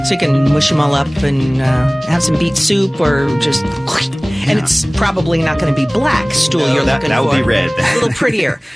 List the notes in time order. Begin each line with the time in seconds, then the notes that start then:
Already playing: F5
0.12 shekere
0.23 C3 D#5, closed hi-hat, shekere
0.35 D#3
0.46 G2 D#3 D#5, kick, snare, closed hi-hat, shekere
0.59 shekere
0.69 C3, muted clean electric guitar stroke, snare, closed hi-hat, shekere
0.93 D#2 C5, closed hi-hat, shekere
1.05 D#3, closed hi-hat, shekere
1.16 C2 G3, kick, snare, closed hi-hat, shekere
1.40 C2 D#3, closed hi-hat, shekere
1.53 snare, shekere
1.64 D#2 C3 D#5, closed hi-hat, shekere
1.75 D3, kick
1.88 C3, closed hi-hat, shekere
2.02 shekere
2.11 A#1 C5, closed hi-hat, shekere
2.23 D#3
2.34 G3, kick, snare, closed hi-hat, shekere
2.47 C2, shekere
2.57 D#3, closed hi-hat, shekere
2.71 C3
2.81 A#4, closed hi-hat, shekere
2.94 D#3, snare, shekere
3.04 C3 A#3, kick, closed hi-hat, shekere
3.17 snare
3.28 A#2 D#3, closed hi-hat, shekere
3.41 snare, shekere
3.52 G2 C3, closed hi-hat, shekere
3.64 D3, kick, snare
3.76 C3, open hi-hat, shekere
3.88 snare, shekere
3.99 C3, closed hi-hat, shekere
4.13 D#3
4.23 G2 G3, kick, snare, closed hi-hat, shekere
4.36 shekere
4.47 C3 D#3, closed hi-hat, shekere
4.71 D#2, kick, closed hi-hat, shekere
4.83 D#3, closed hi-hat, shekere
4.94 C2 G3, kick, closed hi-hat, shekere
5.07 snare
5.17 C2 D#3 D4 D#4 G4 A#4, closed hi-hat, shekere
5.31 shekere
5.41 D#2 C3 D#5, closed hi-hat, shekere
5.53 D3 D4 D#4 G4 A#4, kick
5.65 C3, closed hi-hat, shekere
5.78 shekere
5.89 A#1 C5, closed hi-hat, shekere
6.02 muted clean electric guitar stroke
6.12 G3 D4 D#4 G4 C5, kick, snare, closed hi-hat, shekere
6.25 C2, shekere
6.35 D#3 D4 D#4 G4 A#4, closed hi-hat, shekere
6.48 C3
6.59 A#4, closed hi-hat, shekere
6.72 D#3, shekere
6.83 C3 G3, kick, closed hi-hat, shekere
7.06 A#2 D#3 D4 D#4 G4 A#4, closed hi-hat, shekere
7.20 snare, shekere
7.30 G2 C3 C5, closed hi-hat, shekere
7.42 D3 D4 D#4 G4 A#4, kick
7.54 C3 C5, closed hi-hat, shekere
7.67 shekere
7.78 C3, closed hi-hat, shekere
7.91 D#3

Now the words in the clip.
So you can mush them all up and uh, have some beet soup or just. And it's probably not going to be black stool No, you're that- looking that for. That would be red. A little prettier,